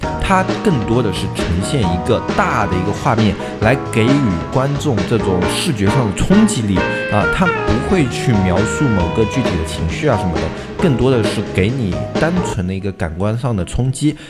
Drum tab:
CC |----------------|----------------|----------------|x-----------x---|
HH |x-x-x-x-x-x-x-o-|x-x-x-x-x-x-x-o-|x-x-x-x-x-x-x-x-|----------------|
SD |---oo-------o---|----o----oo-o---|----o----o--o---|o---o---o---o---|
BD |o------o--o-----|o------oo-------|o------o--o---o-|o---o---o---o---|

CC |----------------|----------------|----------------|
HH |x-x-x-x-x-x-x-o-|x-x-x-x-x-x-x-x-|x-x-x-x-x-x-x-x-|
SD |---oo-----o-o---|---oo----o--o---|----o-------o---|
BD |o------o--o-----|o------oo-------|o------o--o---o-|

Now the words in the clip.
它更多的是呈现一个大的一个画面，来给予观众这种视觉上的冲击力啊，它不会去描述某个具体的情绪啊什么的，更多的是给你单纯的一个感官上的冲击。